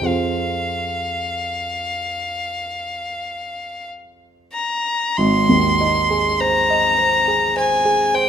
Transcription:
0.01 5.11 F2 soft
0.01 5.12 F4 soft
0.01 5.12 G#4 soft
0.01 5.13 C5 soft
0.06 3.88 F5 medium
4.53 5.19 A#5 medium
5.17 8.29 G#1 medium
5.17 6.42 C6 medium
5.49 5.98 D#2 soft
5.81 6.28 D#4 soft
6.10 6.58 G#4 soft
6.40 6.87 C5 soft
6.40 7.57 A#5 medium
6.70 7.17 D#5 soft
6.98 7.45 C5 soft
7.28 7.74 G#4 soft
7.56 8.03 C5 soft
7.56 8.16 G#5 medium
7.85 8.29 G#4 soft
8.14 8.29 C5 soft
8.14 8.29 G5 medium

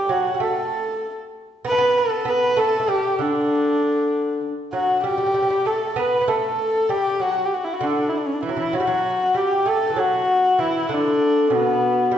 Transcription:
0.00 0.12 G4 medium
0.09 0.32 F#3 medium
0.09 0.45 F#4 medium
0.34 0.41 G3 soft
0.40 1.06 A3 medium
0.40 1.12 A4 medium
1.65 1.71 B3 medium
1.65 2.00 B4 loud
1.72 1.78 A3 medium
1.78 2.24 B3 medium
1.98 2.31 A4 medium
2.25 2.56 B3 medium
2.30 2.60 B4 loud
2.57 2.79 A3 medium
2.57 2.91 A4 medium
2.80 2.88 A3 medium
2.88 3.17 G3 medium
2.88 3.22 G4 medium
3.19 4.38 D3 medium
3.19 4.43 D4 medium
4.73 5.03 F#3 medium
4.73 5.02 F#4 medium
5.04 5.09 G3 medium
5.04 5.68 G4 medium
5.11 5.16 G3 medium
5.18 5.25 G3 medium
5.26 5.33 G3 soft
5.34 5.41 G3 medium
5.42 5.49 G3 soft
5.50 5.57 G3 medium
5.66 5.96 A3 medium
5.66 6.00 A4 medium
5.96 6.20 B3 medium
5.96 6.31 B4 medium
6.21 6.27 B3 medium
6.28 6.91 A3 medium
6.28 6.92 A4 medium
6.89 7.19 G3 medium
6.89 7.23 G4 medium
7.20 7.43 F#3 medium
7.20 7.47 F#4 medium
7.45 7.55 G4 medium
7.54 7.66 F#4 medium
7.64 7.75 E4 medium
7.74 7.85 F#4 medium
7.80 8.04 D3 medium
7.80 8.10 D4 medium
8.09 8.19 E4 medium
8.18 8.28 D4 medium
8.26 8.35 C#4 medium
8.33 8.43 D4 medium
8.43 8.50 E3 medium
8.43 8.77 E4 medium
8.49 8.57 F#3 medium
8.57 8.74 E3 medium
8.73 8.80 F#3 medium
8.73 9.39 F#4 medium
8.80 8.87 G3 medium
8.87 9.34 F#3 medium
9.34 9.67 G3 medium
9.34 9.70 G4 medium
9.66 9.91 A3 medium
9.66 10.01 A4 medium
9.90 9.97 E3 medium
9.96 10.60 F#3 medium
9.96 10.61 F#4 medium
10.59 10.89 E3 medium
10.59 10.95 E4 medium
10.89 11.53 D3 medium
10.93 11.56 D4 medium
11.50 12.14 B2 medium
11.54 12.17 B3 medium
12.11 12.18 G3 medium

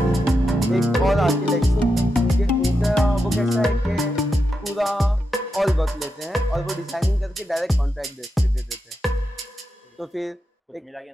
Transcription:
0.00 0.19 A#1 medium
0.00 0.94 D3 medium
0.00 1.64 G3 medium
0.00 0.26 C4 medium
0.00 0.95 C4 medium
0.00 1.64 F4 loud
0.14 darbuka ka medium
0.14 shaker soft
0.27 0.62 A#1 medium
0.27 0.93 C4 loud
0.27 kick loud
0.27 darbuka tek medium
0.27 shaker soft
0.48 darbuka ka medium
0.48 darbuka tek medium
0.48 shaker soft
0.61 1.05 A#2 medium
0.61 darbuka ka medium
0.61 shaker medium
0.82 shaker soft
0.94 1.58 D3 medium
0.94 1.59 C4 medium
0.94 1.59 G4 medium
0.94 1.59 G#4 medium
0.94 1.13 A#4 medium
0.94 kick loud
0.94 cross-stick medium
0.94 shaker soft
1.15 1.25 F2 medium
1.15 darbuka dum loud
1.28 1.47 D4 medium
1.28 darbuka tek medium
1.28 shaker medium
1.48 1.80 D4 medium
1.48 darbuka ka soft
1.48 shaker soft
1.62 2.06 A#1 loud
1.62 kick loud
1.62 shaker soft
1.82 2.14 A#3 medium
1.97 darbuka dum medium
1.97 shaker medium
2.15 2.26 A#1 medium
2.15 2.24 A#3 medium
2.15 darbuka ka medium
2.15 shaker soft
2.30 2.41 F3 medium
2.30 kick loud
2.30 shaker soft
2.49 2.96 C4 medium
2.63 2.89 A#1 medium
2.63 shaker medium
2.84 darbuka ka soft
2.84 shaker soft
2.97 3.32 A#1 medium
2.97 3.63 C4 loud
2.97 kick loud
2.97 darbuka tek medium
2.97 shaker soft
3.18 shaker soft
3.31 3.75 A#2 medium
3.31 shaker medium
3.51 shaker soft
3.64 3.83 A#4 medium
3.64 kick loud
3.64 cross-stick medium
3.64 shaker soft
3.84 3.94 F2 medium
3.84 darbuka tek medium
3.98 4.17 D4 medium
3.98 darbuka tek medium
3.98 darbuka dum medium
3.98 shaker medium
4.18 4.50 D4 medium
4.18 darbuka dum medium
4.18 shaker soft
4.32 kick loud
4.32 shaker soft
4.53 darbuka tek medium
4.66 shaker medium
4.86 darbuka ka medium
4.86 shaker soft
5.00 kick loud
5.00 shaker soft
5.33 cross-stick medium
5.33 shaker medium
5.53 darbuka ka soft
5.53 shaker soft
5.67 kick loud
5.67 darbuka tek medium
5.67 shaker soft
5.87 darbuka ka medium
5.87 darbuka tek medium
5.87 shaker soft
6.02 darbuka ka medium
6.02 shaker medium
6.21 shaker soft
6.35 kick loud
6.35 cross-stick medium
6.35 shaker soft
6.55 darbuka dum medium
6.69 darbuka tek medium
6.69 shaker medium
6.88 darbuka ka soft
6.88 shaker soft
7.02 kick loud
7.02 shaker soft
7.36 shaker medium
7.56 shaker soft
7.70 kick loud
7.70 shaker soft
8.04 shaker medium
8.23 shaker soft
8.37 kick loud
8.37 shaker soft
8.57 shaker soft
8.71 shaker medium
8.91 shaker soft
9.04 kick medium
9.04 cross-stick medium
9.04 shaker soft
9.39 shaker medium
9.58 shaker soft

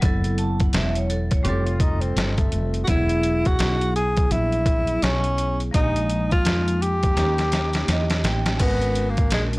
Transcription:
0.00 0.70 F#1 loud
0.00 1.41 F#3 medium
0.00 1.42 B3 medium
0.00 1.43 E4 medium
0.00 kick loud
0.00 closed hi-hat loud
0.05 0.39 A4 medium
0.24 closed hi-hat medium
0.38 0.59 A5 medium
0.38 closed hi-hat medium
0.60 0.73 F#5 medium
0.60 kick medium
0.60 closed hi-hat soft
0.73 1.42 E1 medium
0.73 0.95 E5 medium
0.73 snare loud
0.73 closed hi-hat medium
0.95 1.09 C#5 medium
0.95 closed hi-hat medium
1.10 1.30 A4 medium
1.10 closed hi-hat medium
1.31 1.65 C#5 medium
1.31 kick medium
1.31 closed hi-hat medium
1.43 2.13 F1 loud
1.43 2.84 G3 medium
1.43 2.85 C4 medium
1.43 2.86 F4 medium
1.43 1.67 G4 medium
1.43 closed hi-hat medium
1.49 2.87 A4 medium
1.65 1.82 F4 medium
1.65 closed hi-hat soft
1.80 2.03 D#4 medium
1.80 kick loud
1.80 closed hi-hat medium
2.01 2.36 C4 medium
2.01 closed hi-hat soft
2.16 2.50 G1 medium
2.16 snare loud
2.16 closed hi-hat medium
2.38 2.85 A3 medium
2.38 kick medium
2.38 closed hi-hat medium
2.52 2.86 F1 medium
2.52 closed hi-hat medium
2.74 closed hi-hat soft
2.84 5.68 F#3 medium
2.84 5.69 B3 medium
2.84 2.90 F#4 medium
2.84 closed hi-hat medium
2.88 3.56 E1 loud
2.88 3.48 E4 loud
2.88 5.70 E4 medium
2.88 5.71 G#4 medium
2.88 kick medium
3.09 closed hi-hat medium
3.23 closed hi-hat medium
3.45 3.95 F#4 loud
3.45 kick medium
3.45 closed hi-hat soft
3.59 4.28 B1 medium
3.59 snare loud
3.59 closed hi-hat medium
3.81 closed hi-hat medium
3.96 4.33 G#4 loud
3.96 closed hi-hat medium
4.17 kick medium
4.17 closed hi-hat medium
4.31 4.99 A#1 medium
4.31 5.05 E4 loud
4.31 closed hi-hat loud
4.52 closed hi-hat soft
4.66 kick medium
4.66 closed hi-hat medium
4.87 closed hi-hat medium
5.02 5.70 B1 medium
5.02 5.60 C#4 loud
5.02 snare loud
5.02 closed hi-hat medium
5.24 closed hi-hat medium
5.38 closed hi-hat medium
5.60 closed hi-hat soft
5.71 6.42 A#1 loud
5.71 7.12 F3 medium
5.71 7.13 A#3 medium
5.71 7.14 D#4 medium
5.71 6.28 D#4 loud
5.71 kick medium
5.71 closed hi-hat medium
5.77 5.83 G4 medium
5.83 7.19 G#3 medium
5.96 closed hi-hat medium
6.09 closed hi-hat medium
6.31 6.83 F4 loud
6.31 kick medium
6.31 closed hi-hat soft
6.45 7.13 F2 medium
6.45 snare loud
6.45 closed hi-hat medium
6.68 closed hi-hat medium
6.82 8.24 G4 medium
6.82 closed hi-hat medium
7.03 kick medium
7.03 closed hi-hat medium
7.14 7.85 D#2 loud
7.14 8.55 A#3 medium
7.14 8.56 C#4 medium
7.14 8.57 D#4 medium
7.14 snare medium
7.14 closed hi-hat loud
7.20 8.58 G4 medium
7.38 snare medium
7.38 closed hi-hat soft
7.52 snare medium
7.52 closed hi-hat medium
7.73 snare medium
7.73 closed hi-hat medium
7.88 8.22 E2 medium
7.88 8.22 D#5 medium
7.88 snare medium
7.88 closed hi-hat medium
8.10 snare medium
8.10 closed hi-hat medium
8.24 8.58 A1 medium
8.24 8.57 G5 medium
8.24 snare loud
8.24 closed hi-hat medium
8.46 snare loud
8.46 closed hi-hat medium
8.57 9.28 G#1 loud
8.57 9.59 G#3 medium
8.57 9.11 B3 medium
8.57 9.59 C#4 medium
8.57 9.59 F#4 medium
8.57 kick medium
8.57 closed hi-hat medium
8.57 crash medium
8.63 9.59 A#4 medium
8.82 closed hi-hat medium
8.95 closed hi-hat medium
9.10 9.32 A#3 medium
9.17 kick loud
9.17 closed hi-hat soft
9.31 9.59 A#1 medium
9.31 9.44 G#3 medium
9.31 snare loud
9.31 closed hi-hat medium
9.53 closed hi-hat medium

